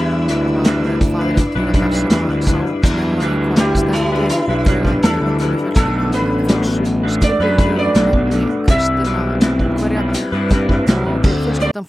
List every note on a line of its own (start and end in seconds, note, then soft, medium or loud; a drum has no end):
0.00 0.28 E2 loud
0.00 0.63 E3 medium
0.00 0.27 G3 medium
0.00 0.28 D4 medium
0.00 0.29 E4 loud
0.00 2.07 E4 medium
0.00 0.29 B4 medium
0.00 2.82 D5 medium
0.00 2.80 E5 medium
0.00 2.80 B5 medium
0.00 2.80 E6 medium
0.10 shaker soft
0.28 1.38 D2 medium
0.28 0.63 G3 medium
0.28 0.64 D4 medium
0.28 0.64 E4 medium
0.28 0.65 B4 medium
0.28 closed hi-hat medium
0.28 shaker medium
0.47 shaker soft
0.64 1.19 E3 loud
0.64 1.00 G3 medium
0.64 0.84 D4 loud
0.64 0.82 E4 loud
0.64 0.81 B4 loud
0.64 snare loud
0.64 closed hi-hat loud
0.64 shaker loud
0.82 1.00 D4 medium
0.82 1.00 E4 medium
0.82 1.00 B4 medium
0.82 snare soft
0.82 shaker soft
1.01 muted clean electric guitar stroke soft
1.01 kick medium
1.01 closed hi-hat medium
1.01 shaker medium
1.19 1.56 D4 medium
1.19 1.56 E4 medium
1.19 1.54 B4 medium
1.19 shaker soft
1.37 kick medium
1.37 closed hi-hat loud
1.37 shaker medium
1.55 2.03 B1 medium
1.55 1.73 D4 medium
1.55 1.74 E4 medium
1.55 1.74 B4 medium
1.55 shaker soft
1.73 2.10 G3 medium
1.73 1.93 D4 medium
1.73 1.92 E4 medium
1.73 1.91 B4 medium
1.73 kick medium
1.73 closed hi-hat medium
1.73 shaker medium
1.92 2.11 D4 medium
1.92 2.11 E4 medium
1.92 2.12 B4 medium
1.92 snare soft
2.10 2.26 E2 medium
2.10 2.66 E3 loud
2.10 2.46 G3 medium
2.10 2.30 D4 loud
2.10 2.29 E4 loud
2.10 2.28 B4 loud
2.10 snare loud
2.10 closed hi-hat loud
2.10 shaker medium
2.28 2.60 D2 medium
2.28 2.46 D4 medium
2.28 2.47 E4 medium
2.28 2.48 B4 medium
2.28 shaker soft
2.47 2.82 G3 medium
2.47 2.82 D4 medium
2.47 2.83 E4 medium
2.47 2.83 B4 medium
2.47 kick medium
2.47 snare soft
2.47 closed hi-hat medium
2.47 shaker medium
2.67 shaker soft
2.83 3.20 E2 loud
2.83 3.55 E3 loud
2.83 3.19 G3 loud
2.83 3.21 D4 medium
2.83 3.21 E4 loud
2.83 3.22 B4 medium
2.83 kick loud
2.83 crash loud
2.83 shaker loud
3.20 4.30 D2 medium
3.20 3.56 G3 medium
3.20 3.57 D4 medium
3.20 3.57 E4 medium
3.20 3.58 B4 medium
3.20 closed hi-hat medium
3.20 shaker medium
3.56 4.12 E3 medium
3.56 3.93 G3 medium
3.56 3.77 D4 loud
3.56 3.92 E4 medium
3.56 3.75 E4 loud
3.56 3.93 G4 loud
3.56 3.75 B4 loud
3.56 snare loud
3.56 closed hi-hat loud
3.56 shaker loud
3.75 3.94 D4 medium
3.75 3.94 E4 medium
3.75 3.95 B4 medium
3.75 kick medium
3.75 shaker soft
3.93 4.27 G3 medium
3.93 4.29 E4 medium
3.93 muted clean electric guitar stroke soft
3.93 snare soft
3.93 closed hi-hat medium
3.93 shaker medium
4.12 4.50 D4 medium
4.12 4.49 E4 medium
4.12 4.48 B4 medium
4.29 4.66 E4 loud
4.29 closed hi-hat loud
4.29 shaker loud
4.48 4.95 B1 medium
4.48 4.66 D4 medium
4.48 4.67 E4 medium
4.48 4.68 B4 medium
4.48 shaker soft
4.66 5.02 G3 medium
4.66 4.86 D4 medium
4.66 4.85 E4 medium
4.66 4.84 B4 loud
4.66 kick medium
4.66 closed hi-hat medium
4.66 shaker medium
4.85 5.03 D4 medium
4.85 5.03 E4 medium
4.85 5.04 B4 medium
4.85 kick medium
4.85 snare soft
5.03 5.19 E2 loud
5.03 5.58 E3 loud
5.03 5.38 G3 loud
5.03 5.23 D4 loud
5.03 5.21 E4 loud
5.03 5.74 A4 loud
5.03 5.21 B4 loud
5.03 snare loud
5.03 closed hi-hat loud
5.03 shaker loud
5.21 5.53 D2 medium
5.21 5.39 D4 medium
5.21 5.40 E4 medium
5.21 5.41 B4 medium
5.39 5.74 G3 medium
5.39 5.75 D4 medium
5.39 5.75 E4 medium
5.39 5.78 B4 medium
5.39 closed hi-hat medium
5.39 shaker medium
5.58 shaker soft
5.76 6.12 B1 loud
5.76 6.47 B2 medium
5.76 6.48 F#3 medium
5.76 6.11 A3 medium
5.76 6.12 D4 loud
5.76 6.12 F#4 medium
5.76 6.12 A4 loud
5.76 6.14 B4 loud
5.76 kick loud
5.76 closed hi-hat loud
5.76 shaker loud
6.12 7.22 A1 medium
6.12 6.49 A3 medium
6.12 6.49 D4 medium
6.12 6.49 F#4 medium
6.12 7.20 B4 medium
6.12 6.50 B4 medium
6.12 closed hi-hat medium
6.12 shaker medium
6.48 7.04 B2 loud
6.48 7.04 F#3 medium
6.48 6.68 A3 loud
6.48 6.67 D4 loud
6.48 6.67 F#4 medium
6.48 6.66 B4 loud
6.48 snare loud
6.48 closed hi-hat loud
6.48 shaker loud
6.67 6.85 A3 medium
6.67 6.86 D4 medium
6.67 6.86 F#4 medium
6.67 6.86 B4 medium
6.67 shaker soft
6.85 muted clean electric guitar stroke medium
6.85 closed hi-hat medium
6.85 shaker medium
7.03 7.41 A3 medium
7.03 7.40 D4 medium
7.03 7.40 F#4 medium
7.03 7.39 B4 medium
7.22 7.40 D5 medium
7.22 kick medium
7.22 closed hi-hat loud
7.22 shaker medium
7.40 7.87 F#2 medium
7.40 7.56 A3 medium
7.40 7.58 D4 medium
7.40 7.58 F#4 medium
7.40 7.59 B4 medium
7.40 7.77 B4 medium
7.40 shaker soft
7.58 7.77 A3 medium
7.58 7.77 D4 medium
7.58 7.76 F#4 medium
7.58 7.75 B4 medium
7.58 kick loud
7.58 closed hi-hat medium
7.58 shaker medium
7.76 7.94 A3 medium
7.76 7.95 D4 medium
7.76 7.95 F#4 medium
7.76 7.95 B4 medium
7.76 8.67 D5 loud
7.95 8.11 B1 loud
7.95 8.50 B2 loud
7.95 8.50 F#3 medium
7.95 8.14 A3 loud
7.95 8.13 D4 loud
7.95 8.13 F#4 loud
7.95 8.12 B4 loud
7.95 snare loud
7.95 closed hi-hat loud
7.95 shaker medium
8.13 8.45 B1 medium
8.13 8.30 A3 medium
8.13 8.31 D4 medium
8.13 8.31 F#4 medium
8.13 8.32 B4 medium
8.13 kick medium
8.31 8.66 A3 medium
8.31 8.67 D4 medium
8.31 8.67 F#4 medium
8.31 8.67 B4 medium
8.31 closed hi-hat medium
8.31 shaker medium
8.50 shaker soft
8.68 9.04 C2 loud
8.68 9.40 C3 medium
8.68 9.41 E3 medium
8.68 9.03 G3 loud
8.68 9.05 C4 loud
8.68 9.05 E4 loud
8.68 9.06 B4 loud
8.68 10.11 E5 loud
8.68 kick loud
8.68 closed hi-hat loud
8.68 shaker medium
9.04 10.14 B1 loud
9.04 9.41 G3 medium
9.04 9.42 C4 medium
9.04 9.42 E4 medium
9.04 9.42 B4 medium
9.04 closed hi-hat medium
9.04 shaker medium
9.41 9.96 C3 medium
9.41 9.97 E3 medium
9.41 9.61 G3 medium
9.41 9.61 C4 loud
9.41 9.60 E4 loud
9.41 9.59 B4 loud
9.41 snare loud
9.41 closed hi-hat loud
9.41 shaker medium
9.59 9.78 G3 medium
9.59 9.79 C4 medium
9.59 9.78 E4 medium
9.59 9.78 B4 medium
9.59 kick medium
9.59 shaker soft
9.78 muted clean electric guitar stroke soft
9.78 snare soft
9.78 closed hi-hat medium
9.78 shaker medium
9.96 10.33 G3 medium
9.96 10.33 C4 medium
9.96 10.32 E4 medium
9.96 10.31 B4 medium
10.14 closed hi-hat loud
10.14 shaker medium
10.32 10.80 G2 medium
10.32 10.49 G3 medium
10.32 10.51 C4 medium
10.32 10.51 E4 medium
10.32 10.52 B4 medium
10.32 shaker soft
10.50 10.69 G3 medium
10.50 10.69 C4 medium
10.50 10.68 E4 medium
10.50 10.67 B4 medium
10.50 kick medium
10.50 snare soft
10.50 closed hi-hat medium
10.50 shaker medium
10.68 10.87 G3 medium
10.68 10.87 C4 medium
10.68 10.88 E4 medium
10.68 10.88 B4 medium
10.68 kick medium
10.68 snare soft
10.87 11.03 C2 medium
10.87 11.21 C3 loud
10.87 11.22 E3 loud
10.87 11.07 G3 loud
10.87 11.06 C4 loud
10.87 11.06 E4 loud
10.87 11.05 B4 loud
10.87 snare loud
10.87 closed hi-hat loud
10.87 shaker medium
11.06 11.21 A1 medium
11.06 11.23 G3 medium
11.06 11.23 C4 medium
11.06 11.22 E4 medium
11.06 11.22 B4 medium
11.23 11.71 D2 loud
11.23 11.59 D3 medium
11.23 11.59 A3 loud
11.23 11.60 C4 loud
11.23 11.60 F#4 loud
11.23 11.61 C5 loud
11.23 kick loud
11.23 crash loud
11.23 shaker medium
11.60 11.71 D3 medium
11.60 11.71 A3 medium
11.60 11.71 C4 medium
11.60 11.71 F#4 loud
11.60 11.71 C5 loud
11.60 11.71 D5 loud
11.60 shaker medium